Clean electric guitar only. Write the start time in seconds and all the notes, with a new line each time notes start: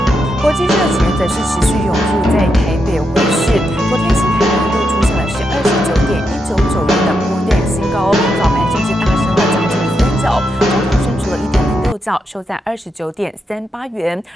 0.06 C3
0.38 G4
0.69 C4
1.01 G3
1.31 D3
1.62 A4
1.93 D4
2.25 F#3
2.56 E3
2.87 G#4
3.18 B3
3.49 E3
3.80 A3
4.10 C#5
4.41 A4
4.72 B3
5.02 C3
5.34 C5
5.65 E4
5.96 C4
6.26 D3
6.58 D5
6.88 F#4
7.20 A3
7.51 E3
7.81 B4
8.12 E4
8.44 B3
8.74 A3
9.06 C#5
9.37 A4
9.68 B3
9.99 C3
10.31 C5
10.62 C4
10.92 G3
11.24 D3
11.54 F#4
11.85 B2